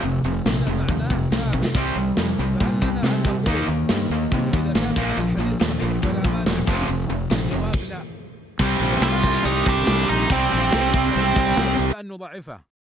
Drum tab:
CC |----------------|----------------|----------------|----------------|
HH |o-o-o-o-o-o-o---|o-o-o-o-o-o-o-o-|o-o-o-o-o-o-o-o-|o-o-o-o-o-o-o-o-|
SD |----o-------o--o|----o-------o---|----o-------o---|----o-------o---|
BD |--------o-o---o-|o-------o-o---o-|o-------o-o---o-|--------o-o---o-|

CC |--------x-------|x-x-x-x-x-x-x-x-|x-x-x-x-x-x-x-x-|
HH |o-o-o-o---------|----------------|----------------|
SD |----o-----------|----o-------o---|----o-------o---|
BD |--------o-------|o-----o---o-----|o-----o---o-----|